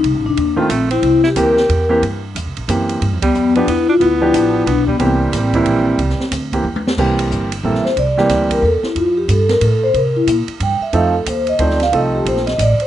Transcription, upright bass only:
X:1
M:3/4
L:1/8
Q:"Swing" 1/4=182
K:Cmix
V:1 name="Upright bass" clef=bass
(3C,, A,,, F,,, _E,,2 B,,,2 | C,,2 D,,2 E,,2 | G,,2 (3E,, C,, B,,, ^F,,2 | (3G,, F,, D,, F,,2 E,,2 |
D,,2 A,,,2 =B,,,2 | C,,2 A,,,2 B,,,2 | C,, z D,,2 E,,2 | C,,2 G,,,2 B,,, z |
C,,2 D,,2 E,, z | F,,2 G,,2 A,,2 | C,2 B,, z G,, z | F,,2 _E,,2 D,,2 |
C,,2 B,,,2 A,,, z |]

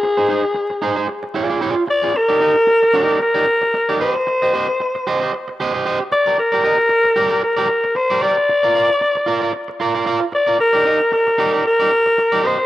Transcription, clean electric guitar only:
X:1
M:4/4
L:1/16
Q:"Swing 16ths" 1/4=114
K:Fphr
V:1 name="Clean electric guitar"
z [EAc] [EAc] z3 [EAc] [EAc] z2 [FA=d] [FAd] [FAd]2 z [FAd] | [K:Eb] z [EGd] [EGe] z3 [EGd] [EGd] z [EGd] z3 [EGd] [Gce] z | z [Gce] [Gce] z3 [Gce] [Gce] z2 [Gce] [Gce] [Gce] z2 [GBd] | z [GBd] [GBe] z3 [GBd] [GBd] z [GBd] z3 [GBd] [GBd] z |
z [FBd] [FBd] z3 [FBd] [FBd] z2 [FBd] [FBd] [FBd] z2 [FBd] | z [EGd] [EGe] z3 [EGd] [EGd] z [EGd] z3 [EGd] [Gce] z |]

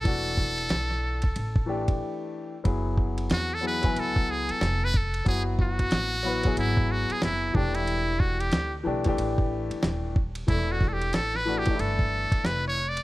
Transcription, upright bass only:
X:1
M:4/4
L:1/16
Q:"Swing 16ths" 1/4=92
K:F#phr
V:1 name="Upright bass" clef=bass
E,,,4 B,,,4 A,,,4 z4 | F,,,4 E,,4 C,,3 z ^E,,,4 | F,,,4 A,,,4 ^G,,,3 z F,,,2 E,,,2- | E,,,4 D,,2 B,,,2 A,,,3 z ^D,,,4 |
E,,,4 A,,,4 G,,,3 z ^E,,,4 |]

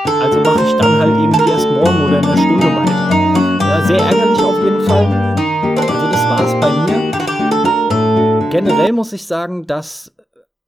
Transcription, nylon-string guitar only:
X:1
M:7/8
L:1/8
Q:1/4=118
K:none
V:1 name="Nylon-string guitar"
D, [A,D^F] [A,DF] A,, [A,DF] D, [A,DF] | ^F,, [^F,^A,^C] [F,A,C] ^C, [F,A,C] F,, [F,A,C] | G,, [G,_B,D] [G,B,D] D, [G,B,D] G,, [G,B,D] | _E, [_B,_EG] [B,EG] _B,, [B,EG] E, [B,EG] |
D, [A,D^F] [A,DF] A,, [A,DF] D, [A,DF] |]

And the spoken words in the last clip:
Also mache ich dann halt irgendwie erst morgen oder in einer Stunde weiter. Ja, sehr ärgerlich auf jeden Fall. Also das war's bei mir. Generell muss ich sagen, dass